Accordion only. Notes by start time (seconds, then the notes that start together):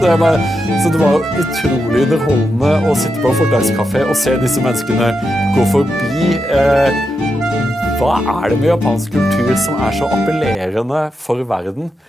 0.04 E5
0.24 F5
0.36 G5
0.57 G#5
0.69 G5
0.89 A#4
1.02 C#5
1.21 E5
1.34 F5
1.54 G5
1.67 F5
1.78 E5
1.89 D5
1.99 C5
2.18 A4
2.62 G5
2.82 F5
2.96 E5
3.16 D#5
3.28 C#5
3.94 D5
4.26 E5
4.59 F5
5.24 G5
5.56 F5
5.76 E5
5.89 D5
6.09 E5
6.54 F5
6.75 A5
7.21 G5
7.40 F5
9.16 D5
9.47 E5
9.80 F5
10.45 G5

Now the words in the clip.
Det var, så det var jo utrolig underholdende å sitte på en fortauskafé og se disse menneskene gå forbi. Eh, hva er det med japansk kultur som er så appellerende for verden?